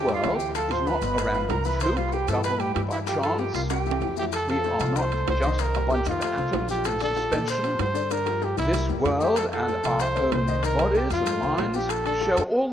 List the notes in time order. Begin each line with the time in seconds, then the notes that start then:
Already playing: E2 G4 G5
0.08 G3 G4 A4, high timbale, maracas
0.13 F4 F5
0.23 D2 E3 E4 E5, high bongo, low bongo, high timbale, low timbale, maracas
0.34 G4 G5
0.39 high bongo, maracas
0.55 F3 F4 A4 F5 A5, high bongo, high timbale, maracas
0.71 F3 F4 C5 F5 C6, high bongo, high timbale, maracas
0.87 B4 B5, high bongo, low timbale, maracas
1.01 G1 B3 B4 D#5, high bongo, high timbale, maracas
1.18 B3 B4 D#5, high bongo, high timbale, maracas
1.34 F3 F4 F5, maracas
1.49 C2 A#4 A#5, high bongo, low bongo, high timbale, low timbale, maracas
1.65 E3 E4 B4 E5 B5, high bongo, maracas
1.80 C5 C6, high bongo, high timbale, maracas
1.97 G3 F4 G4 B4 F5, high bongo, high timbale, maracas
2.12 G4 G5, high bongo, low timbale, maracas
2.28 G2 E3 E4 A4 E5 A5, high bongo, high timbale, maracas
2.44 B4 B5, high bongo, maracas
2.59 G3 G4 B4 G5, high timbale, maracas
2.75 G2 E3 E4 G4 E5 G5, high bongo, low bongo, high timbale, low timbale, maracas
2.91 E4 E5, high bongo, maracas
3.06 F3 F4 G4 F5 G5, high bongo, high timbale, maracas
3.22 F3 F4 A4 F5 A5, high bongo, high timbale, maracas
3.38 G4 G5, high bongo, low timbale, maracas
3.54 C2 G3 F4 G4 A#4 F5, high bongo, high timbale, maracas
3.70 G3 G4 A#4 G5, high bongo, high timbale, maracas
3.86 E3 E4 E5, maracas
3.91 high timbale
4.01 F2, high bongo, low bongo, low timbale, maracas
4.17 E3 E4 G4 E5, high bongo, maracas
4.22 low timbale
4.32 A4, high bongo, high timbale, maracas
4.48 F3 F4 A4 F5, high bongo, high timbale, maracas
4.64 A3 A4 C5, high bongo, low timbale, maracas
4.80 C2 F3 F4 F5, high bongo, high timbale, maracas
4.96 C5, high bongo, maracas
5.12 A3 A4 C5, high timbale, maracas
5.27 C2 C5, high bongo, low bongo, high timbale, low timbale, maracas
5.42 D#3 D#4 D#5, high bongo, maracas
5.59 D#3 D#4 A#4 D#5, high bongo, high timbale, maracas
5.74 G3 G4 A#4, high bongo, high timbale, maracas
5.90 G4, high bongo, low timbale, maracas
6.05 F2 D#3 D#4 F4 D#5, high bongo, high timbale, maracas
6.21 A3 A4 C5, high bongo, high timbale, maracas
6.37 C2 A3 A4 C5, maracas
6.53 A#1, high bongo, low bongo, high timbale, low timbale, maracas
6.69 F3 F4 G4, high bongo, maracas
6.85 A4, high bongo, high timbale, maracas
7.00 D3 D4 A4 D5, high bongo, high timbale, maracas
7.16 F3 F4 G4, high bongo, low timbale, maracas
7.31 A#2 D3 D4 D5, high bongo, high timbale, maracas
7.48 C5, high bongo, maracas
7.63 F3 F4 G4, high timbale, maracas
7.79 G2 C5, high bongo, low bongo, high timbale, low timbale, maracas
7.94 D3 D4 D5, high bongo, maracas
8.10 D3 D4 A#4 D5, high bongo, high timbale, maracas
8.25 F3 F4 G4, high bongo, high timbale, maracas
8.42 G4, high bongo, low timbale, maracas
8.57 C2 E3 E4 E5, low bongo, high timbale, maracas
8.73 G3 G4 A#4, high timbale, maracas
8.89 E2 G3 G4 A#4, low bongo, maracas
9.04 F2, low bongo, high timbale, low timbale, maracas
9.21 A3 G4 A4 C5, low bongo, maracas
9.36 A4, high bongo, high timbale, maracas
9.52 F3 F4 A4 F5, high bongo, high timbale, maracas
9.68 A3 A4 C5, high bongo, low timbale, maracas
9.83 C2 F3 F4 F5, high bongo, high timbale, maracas
9.99 C5, high bongo, maracas
10.15 A3 A4 C5, high timbale, maracas
10.31 C2 C5, high bongo, low bongo, high timbale, low timbale, maracas
10.47 D#3 D#4 D#5, high bongo, maracas
10.63 D#3 D#4 A#4 D#5, high bongo, high timbale, maracas
10.79 G3 G4 A#4, high bongo, high timbale, maracas
10.94 G4, high bongo, low timbale, maracas
11.10 F2 F3 F4 F5, high bongo, high timbale, maracas
11.26 A3 A4 C5, high bongo, high timbale, maracas
11.42 C2 A3 A4 C5, maracas
11.58 A#1, high bongo, low bongo, high timbale, low timbale, maracas
11.74 F3 F4 G4, high bongo, maracas
11.89 A4, high bongo, high timbale, maracas
12.05 D3 D4 A4 D5, high bongo, high timbale, maracas
12.20 F3 F4 G4, high bongo, low timbale, maracas
12.37 F2 D3 D4 D5, high bongo, high timbale, maracas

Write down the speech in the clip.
world is not a random fluke governed by chance. We are not just a bunch of atoms in suspension. This world and our own bodies and minds show all